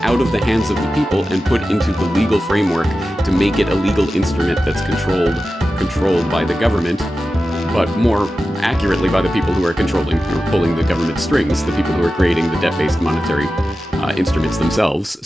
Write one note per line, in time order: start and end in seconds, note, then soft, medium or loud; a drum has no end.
0.07 0.35 B1 medium
0.07 0.26 B3 medium
0.07 0.26 D4 medium
0.07 0.26 G4 medium
0.07 0.41 B4 loud
0.07 cowbell medium
0.07 low conga medium
0.07 short guiro medium
0.25 low conga loud
0.25 short guiro medium
0.42 0.98 D2 loud
0.42 0.59 A4 medium
0.42 bombo low medium
0.42 bombo rim medium
0.42 cowbell loud
0.42 long guiro medium
0.59 0.65 A3 medium
0.59 0.65 D4 medium
0.59 0.66 F#4 medium
0.59 0.76 B4 medium
0.76 1.01 A3 medium
0.76 1.01 D4 medium
0.76 1.08 F4 medium
0.76 1.01 F#4 medium
0.76 1.10 A4 medium
0.76 bombo rim medium
0.76 cowbell medium
0.76 high conga loud
0.76 short guiro medium
0.94 bombo rim medium
0.94 short guiro medium
1.11 1.25 F#2 loud
1.11 bombo rim medium
1.11 cowbell medium
1.11 high conga soft
1.11 long guiro medium
1.29 high conga medium
1.45 1.74 F#2 medium
1.45 1.64 A3 medium
1.45 1.64 D4 medium
1.45 1.64 F#4 medium
1.45 1.62 F#5 loud
1.45 bombo low medium
1.45 bombo rim medium
1.45 cowbell medium
1.45 high conga medium
1.45 short guiro medium
1.63 1.80 E5 loud
1.63 bombo rim medium
1.63 short guiro medium
1.80 2.36 E2 loud
1.80 1.97 D5 medium
1.80 bombo low medium
1.80 bombo rim medium
1.80 cowbell loud
1.80 long guiro medium
1.98 2.04 B3 medium
1.98 2.04 E4 medium
1.98 2.04 G4 medium
1.98 2.15 B4 loud
1.98 high conga medium
2.15 2.39 B3 medium
2.15 2.40 E4 medium
2.15 2.40 G4 medium
2.15 2.32 D5 medium
2.15 bombo rim medium
2.15 cowbell medium
2.15 high conga loud
2.15 short guiro medium
2.33 2.49 B4 medium
2.33 bombo rim medium
2.33 low conga medium
2.33 short guiro medium
2.50 2.64 G2 loud
2.50 2.66 A4 medium
2.50 bombo rim medium
2.50 cowbell medium
2.50 high conga soft
2.50 long guiro medium
2.67 2.84 F#4 medium
2.84 3.12 G2 loud
2.84 3.02 B3 medium
2.84 3.03 E4 medium
2.84 3.03 G4 medium
2.84 3.01 A4 medium
2.84 bombo low medium
2.84 bombo rim medium
2.84 cowbell medium
2.84 high conga medium
2.84 low conga medium
2.84 short guiro medium
3.01 3.18 F#4 loud
3.01 bombo rim medium
3.01 short guiro medium
3.18 3.75 A1 loud
3.18 3.35 E4 loud
3.18 bombo low medium
3.18 bombo rim medium
3.18 cowbell loud
3.18 long guiro medium
3.35 3.53 B3 medium
3.35 3.42 C#4 medium
3.35 3.42 E4 medium
3.35 3.43 A4 medium
3.35 high conga medium
3.53 3.78 C#4 medium
3.53 3.69 E4 medium
3.53 3.78 E4 medium
3.53 3.78 A4 medium
3.53 bombo rim medium
3.53 cowbell medium
3.53 high conga loud
3.53 short guiro medium
3.66 3.69 D#4 medium
3.70 4.04 E4 loud
3.70 bombo rim medium
3.70 short guiro medium
3.88 4.02 C#2 medium
3.88 bombo rim medium
3.88 cowbell medium
3.88 high conga soft
3.88 long guiro medium
4.05 high conga medium
4.22 4.50 C#2 loud
4.22 4.41 C#4 medium
4.22 4.41 E4 medium
4.22 4.41 A4 loud
4.22 bombo low medium
4.22 bombo rim medium
4.22 cowbell medium
4.22 high conga medium
4.22 low timbale medium
4.22 short guiro medium
4.39 4.73 F#5 loud
4.39 bombo rim medium
4.39 short guiro medium
4.57 5.13 G1 loud
4.57 bombo low medium
4.57 bombo rim medium
4.57 cowbell loud
4.57 high conga soft
4.57 long guiro medium
4.75 4.81 D4 medium
4.75 4.81 G4 medium
4.75 4.81 B4 medium
4.75 4.91 G5 medium
4.75 high conga medium
4.91 5.16 D4 medium
4.91 5.16 G4 medium
4.91 5.17 B4 medium
4.91 5.09 F#5 medium
4.91 bombo rim loud
4.91 cowbell medium
4.91 high conga loud
4.91 short guiro medium
5.09 5.26 E5 medium
5.09 bombo rim medium
5.09 low conga medium
5.09 short guiro medium
5.26 5.40 B1 loud
5.26 5.44 F#5 medium
5.26 bombo rim medium
5.26 cowbell medium
5.26 long guiro medium
5.44 5.61 E5 medium
5.44 high conga medium
5.60 5.89 B1 loud
5.60 5.79 D4 medium
5.60 5.79 G4 medium
5.60 5.79 B4 medium
5.60 5.78 D5 medium
5.60 bombo low medium
5.60 bombo rim medium
5.60 cowbell medium
5.60 high conga medium
5.60 low conga medium
5.60 short guiro medium
5.78 5.95 D5 loud
5.78 bombo rim medium
5.78 short guiro medium
5.96 6.51 D2 loud
5.96 6.12 A3 medium
5.96 6.14 D4 loud
5.96 bombo low medium
5.96 high conga soft
5.96 long guiro medium
6.13 6.46 G3 medium
6.13 6.46 B3 loud
6.13 6.19 D4 medium
6.13 6.19 F#4 medium
6.13 6.19 A4 medium
6.30 6.55 D4 medium
6.30 6.55 F#4 medium
6.30 6.55 A4 medium
6.30 bombo rim medium
6.30 high conga medium
6.30 short guiro medium
6.48 6.80 D4 medium
6.48 6.80 F#4 medium
6.48 short guiro medium
6.65 6.79 F#2 medium
6.65 bombo low medium
6.65 high conga soft
6.65 long guiro medium
6.99 7.28 D2 medium
6.99 7.08 A3 medium
6.99 7.18 D4 medium
6.99 7.08 E4 loud
6.99 7.18 F#4 medium
6.99 7.18 A4 medium
6.99 bombo rim medium
6.99 high conga medium
6.99 short guiro medium
7.17 7.34 B3 medium
7.17 7.33 D4 medium
7.17 bombo rim medium
7.17 short guiro medium
7.34 7.90 E2 loud
7.34 7.84 B3 medium
7.34 7.83 E4 loud
7.34 bombo low medium
7.34 high conga soft
7.34 long guiro medium
7.51 7.58 B3 medium
7.51 7.58 E4 medium
7.51 7.58 G4 medium
7.68 7.93 B3 medium
7.68 7.93 E4 medium
7.68 7.94 G4 medium
7.68 bombo rim medium
7.68 high conga medium
7.68 short guiro medium
7.86 8.03 G3 medium
7.86 8.03 B3 medium
7.86 low conga medium
7.86 short guiro medium
8.04 8.18 G2 medium
8.04 8.37 G3 medium
8.04 8.37 B3 medium
8.04 bombo low medium
8.04 high conga soft
8.04 long guiro medium
8.38 8.66 G2 loud
8.38 8.56 B3 medium
8.38 8.57 E4 medium
8.38 8.57 G4 medium
8.38 bombo rim medium
8.38 high conga medium
8.38 low conga medium
8.38 short guiro medium
8.55 bombo rim medium
8.55 short guiro medium
8.73 9.29 A1 loud
8.73 8.90 C#4 medium
8.73 8.91 E4 loud
8.73 bombo low medium
8.73 high conga soft
8.73 long guiro medium
8.90 9.23 A3 medium
8.90 8.96 C#4 medium
8.90 9.23 C#4 medium
8.90 8.97 E4 medium
8.90 8.97 A4 medium
9.07 9.32 C#4 medium
9.07 9.32 E4 medium
9.07 9.32 A4 medium
9.07 bombo rim medium
9.07 high conga medium
9.07 short guiro medium
9.25 9.58 F#4 medium
9.25 9.58 A4 loud
9.25 short guiro medium
9.42 9.56 C#2 loud
9.42 bombo low medium
9.42 high conga soft
9.42 long guiro medium
9.77 10.05 C#2 loud
9.77 9.95 C#4 medium
9.77 9.86 C#4 medium
9.77 9.96 E4 medium
9.77 9.85 F#4 loud
9.77 9.96 A4 medium
9.77 bombo rim medium
9.77 high conga medium
9.77 short guiro medium
9.94 10.03 D4 medium
9.94 10.02 F#4 loud
9.94 bombo rim medium
9.94 short guiro medium
10.11 10.67 G1 loud
10.11 10.61 D4 medium
10.11 10.65 G4 loud
10.11 bombo low medium
10.11 long guiro medium
10.28 10.35 B3 medium
10.28 10.35 D4 medium
10.28 10.35 G4 medium
10.46 10.71 B3 medium
10.46 10.71 D4 medium
10.46 10.71 G4 medium
10.46 bombo rim medium
10.46 high conga medium
10.46 short guiro medium
10.64 10.81 C#4 medium
10.64 10.81 E4 medium
10.64 low conga medium
10.64 short guiro medium
10.81 10.95 B1 loud
10.81 11.14 B3 medium
10.81 11.14 E4 medium
10.81 bombo low medium
10.81 high conga soft
10.81 long guiro medium
11.15 11.31 E2 medium
11.15 11.34 B3 medium
11.15 11.34 D4 medium
11.15 11.34 G4 medium
11.15 bombo rim medium
11.15 high conga medium
11.15 low conga medium
11.15 short guiro medium
11.33 11.49 D2 medium
11.33 bombo rim medium
11.33 short guiro medium
11.50 12.06 D2 medium
11.50 11.67 A3 medium
11.50 11.67 E4 medium
11.50 bombo low medium
11.50 cowbell loud
11.50 long guiro medium
11.67 11.74 A3 medium
11.67 11.74 D4 medium
11.67 12.01 D4 medium
11.67 11.74 F#4 medium
11.67 12.02 F#4 medium
11.85 12.09 A3 medium
11.85 12.09 D4 medium
11.85 12.10 F#4 medium
11.85 bombo rim medium
11.85 high conga medium
11.85 short guiro medium
12.02 12.19 F#4 medium
12.02 12.19 A4 medium
12.02 short guiro medium
12.19 12.34 F#2 loud
12.19 12.52 F#4 medium
12.19 12.56 A4 medium
12.19 bombo low medium
12.19 cowbell medium
12.19 high conga soft
12.19 long guiro medium
12.54 12.82 F#2 medium
12.54 12.73 A3 medium
12.54 12.73 D4 medium
12.54 12.71 F#4 medium
12.54 12.73 F#4 medium
12.54 12.70 B4 loud
12.54 bombo rim medium
12.54 high conga medium
12.54 short guiro medium
12.71 12.88 F#4 medium
12.71 12.88 A4 medium
12.71 short guiro medium
12.88 13.44 E2 loud
12.88 12.97 E4 medium
12.88 12.97 G4 medium
12.88 bombo low medium
12.88 cowbell loud
12.88 high conga soft
12.88 long guiro medium
13.06 13.12 B3 medium
13.06 13.12 E4 medium
13.06 13.13 G4 medium
13.06 13.72 G4 medium
13.06 13.71 B4 medium
13.23 13.48 B3 medium
13.23 13.48 E4 medium
13.23 13.48 G4 medium
13.23 bombo rim medium
13.23 high conga medium
13.23 short guiro medium
13.41 low conga medium
13.41 short guiro medium
13.58 13.72 G2 medium
13.58 bombo low medium
13.58 cowbell medium
13.58 high conga soft
13.58 long guiro medium
13.92 14.21 G2 loud
13.92 14.11 B3 medium
13.92 14.11 E4 medium
13.92 14.11 G4 medium
13.92 bombo rim medium
13.92 high conga medium
13.92 low conga medium
13.92 short guiro medium
14.10 bombo rim medium
14.10 short guiro medium
14.27 14.77 A1 loud
14.27 14.44 C#4 medium
14.27 14.44 E4 loud
14.27 bombo low medium
14.27 cowbell loud
14.27 high conga soft
14.27 long guiro medium
14.44 14.77 A3 medium
14.44 14.51 C#4 medium
14.44 14.77 C#4 medium
14.44 14.51 E4 medium
14.44 14.51 A4 medium
14.62 14.77 C#4 medium
14.62 14.77 E4 medium
14.62 14.77 A4 medium
14.62 bombo rim medium
14.62 high conga medium
14.62 short guiro medium